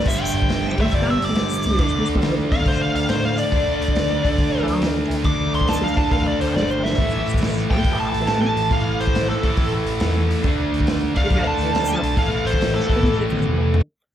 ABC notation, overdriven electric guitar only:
X:1
M:4/4
L:1/8
Q:"Swing" 1/4=139
K:Ador
V:1 name="Overdriven electric guitar" clef=bass
[G,,D,G,]3 [G,,D,G,]4- [G,,D,G,] | [D,A,D]3 [D,A,D]4- [D,A,D] | [D,A,D]3 [D,A,D]4- [D,A,D] | [D,A,D]3 [D,A,D]4- [D,A,D] |
[A,,E,A,]3 [A,,E,A,]4- [A,,E,A,] | [A,,E,A,]3 [A,,E,A,]4- [A,,E,A,] | [D,A,D]3 [D,A,D]4- [D,A,D] | [A,,E,A,]3 [A,,E,A,]4- [A,,E,A,] |]